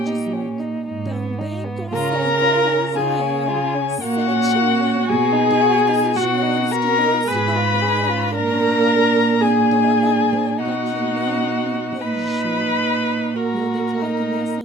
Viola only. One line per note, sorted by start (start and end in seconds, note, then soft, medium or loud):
0.00 0.36 G4 medium
1.93 2.98 A#4 loud
2.97 4.02 G#4 medium
4.03 5.10 F#4 loud
5.09 6.18 G#4 loud
6.16 6.73 F#4 medium
6.71 7.29 A#4 loud
7.27 8.34 B4 loud
8.34 9.43 A#4 loud
9.41 10.61 G#4 loud
10.59 12.01 F#4 medium
12.01 13.38 B4 loud
13.37 14.61 A#4 medium